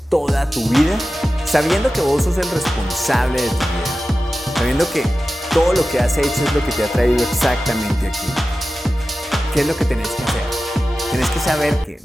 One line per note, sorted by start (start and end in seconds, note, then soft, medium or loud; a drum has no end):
0.28 1.95 D#4 medium
0.28 kick loud
0.28 closed hi-hat medium
0.28 tambourine soft
0.52 closed hi-hat medium
0.52 open hi-hat loud
0.52 tambourine medium
0.65 tambourine soft
0.65 high conga medium
0.69 6.00 A#4 medium
0.69 6.77 D5 medium
0.74 2.82 F5 medium
0.74 kick loud
0.74 snare loud
0.74 clap loud
0.74 closed hi-hat medium
0.74 tambourine soft
0.89 snare medium
1.00 closed hi-hat medium
1.00 open hi-hat medium
1.00 tambourine medium
1.13 snare soft
1.13 tambourine soft
1.23 kick loud
1.23 closed hi-hat medium
1.23 tambourine soft
1.37 snare soft
1.47 closed hi-hat medium
1.47 open hi-hat loud
1.47 tambourine medium
1.61 snare medium
1.61 tambourine soft
1.71 kick loud
1.71 snare loud
1.71 clap loud
1.71 closed hi-hat medium
1.71 tambourine soft
1.95 4.86 F4 medium
1.95 closed hi-hat medium
1.95 open hi-hat medium
1.95 tambourine medium
1.95 high conga medium
2.08 tambourine soft
2.18 kick loud
2.18 closed hi-hat medium
2.18 tambourine soft
2.43 cross-stick medium
2.43 closed hi-hat medium
2.43 open hi-hat loud
2.43 tambourine medium
2.55 4.86 G5 medium
2.55 tambourine medium
2.55 high conga medium
2.66 kick loud
2.66 snare loud
2.66 clap loud
2.66 closed hi-hat medium
2.80 closed hi-hat soft
2.90 closed hi-hat medium
2.90 open hi-hat medium
2.90 tambourine medium
3.03 snare soft
3.03 tambourine soft
3.14 kick loud
3.14 closed hi-hat medium
3.14 tambourine soft
3.38 closed hi-hat medium
3.38 open hi-hat loud
3.38 tambourine medium
3.51 kick medium
3.51 closed hi-hat soft
3.51 tambourine medium
3.61 kick loud
3.61 snare loud
3.61 clap loud
3.61 closed hi-hat medium
3.61 tambourine soft
3.76 snare soft
3.85 closed hi-hat medium
3.85 open hi-hat medium
3.85 tambourine medium
3.85 high conga medium
3.99 closed hi-hat soft
3.99 tambourine soft
4.09 9.57 D#4 medium
4.09 kick loud
4.09 closed hi-hat medium
4.09 tambourine soft
4.33 closed hi-hat medium
4.33 open hi-hat loud
4.33 tambourine medium
4.47 tambourine soft
4.47 high conga medium
4.56 kick loud
4.56 snare loud
4.56 clap loud
4.56 closed hi-hat medium
4.56 tambourine soft
4.70 snare medium
4.80 closed hi-hat medium
4.80 open hi-hat medium
4.80 tambourine medium
4.94 10.44 F5 medium
4.94 snare soft
4.94 tambourine medium
5.04 kick loud
5.04 closed hi-hat medium
5.04 tambourine soft
5.18 snare soft
5.28 closed hi-hat medium
5.28 open hi-hat loud
5.28 tambourine medium
5.42 snare medium
5.42 tambourine soft
5.51 kick loud
5.51 snare loud
5.51 clap loud
5.51 closed hi-hat medium
5.51 tambourine soft
5.76 closed hi-hat medium
5.76 open hi-hat medium
5.76 tambourine loud
5.76 high conga medium
5.89 tambourine soft
5.99 kick loud
5.99 closed hi-hat medium
5.99 tambourine soft
6.19 7.90 G#4 medium
6.19 closed hi-hat medium
6.19 tambourine medium
6.23 cross-stick medium
6.23 open hi-hat loud
6.37 tambourine medium
6.37 high conga medium
6.47 kick loud
6.47 snare loud
6.47 clap loud
6.47 closed hi-hat medium
6.61 closed hi-hat soft
6.71 closed hi-hat medium
6.71 open hi-hat medium
6.71 tambourine medium
6.84 7.90 B4 medium
6.84 snare soft
6.84 tambourine medium
6.95 kick loud
6.95 closed hi-hat medium
6.95 tambourine soft
7.18 closed hi-hat medium
7.18 open hi-hat loud
7.18 tambourine medium
7.32 kick medium
7.32 closed hi-hat soft
7.32 tambourine medium
7.42 kick loud
7.42 snare loud
7.42 clap loud
7.42 closed hi-hat medium
7.42 tambourine soft
7.55 snare soft
7.66 closed hi-hat medium
7.66 open hi-hat medium
7.66 tambourine medium
7.66 high conga medium
7.80 closed hi-hat soft
7.80 tambourine soft
7.89 kick loud
7.89 closed hi-hat medium
7.89 tambourine soft
8.12 11.84 D5 medium
8.12 closed hi-hat medium
8.12 open hi-hat loud
8.12 tambourine medium
8.28 tambourine soft
8.28 high conga medium
8.33 11.84 A#4 medium
8.37 kick loud
8.37 snare loud
8.37 clap loud
8.37 closed hi-hat medium
8.52 snare medium
8.61 closed hi-hat medium
8.61 open hi-hat medium
8.61 tambourine medium
8.75 snare soft
8.75 tambourine medium
8.85 kick loud
8.85 closed hi-hat medium
8.85 tambourine soft
8.99 snare soft
9.09 closed hi-hat medium
9.09 open hi-hat loud
9.09 tambourine medium
9.22 snare medium
9.22 tambourine soft
9.33 kick loud
9.33 snare loud
9.33 clap loud
9.33 closed hi-hat medium
9.33 tambourine soft
9.57 11.84 F4 medium
9.57 closed hi-hat medium
9.57 open hi-hat medium
9.57 tambourine medium
9.57 high conga medium
9.70 tambourine soft
9.81 kick loud
9.81 closed hi-hat medium
9.81 tambourine soft
10.04 cross-stick medium
10.04 closed hi-hat medium
10.04 open hi-hat loud
10.04 tambourine medium
10.10 11.84 G5 medium
10.17 tambourine soft
10.17 high conga medium
10.28 kick loud
10.28 snare loud
10.28 clap loud
10.28 closed hi-hat medium
10.28 tambourine soft
10.42 closed hi-hat soft
10.52 closed hi-hat medium
10.52 open hi-hat medium
10.52 tambourine medium
10.65 snare soft
10.65 tambourine soft
10.76 kick loud
10.76 closed hi-hat medium
10.76 tambourine soft
10.99 closed hi-hat medium
10.99 open hi-hat medium
10.99 tambourine medium
11.13 kick medium
11.13 closed hi-hat soft
11.13 tambourine medium
11.23 kick loud
11.23 snare loud
11.23 clap loud
11.23 closed hi-hat medium
11.23 tambourine soft
11.38 snare soft
11.47 closed hi-hat medium
11.47 open hi-hat medium
11.47 tambourine medium
11.47 high conga medium
11.61 closed hi-hat soft
11.61 tambourine soft
11.71 11.84 D#4 medium
11.71 kick loud
11.71 closed hi-hat medium
11.71 tambourine soft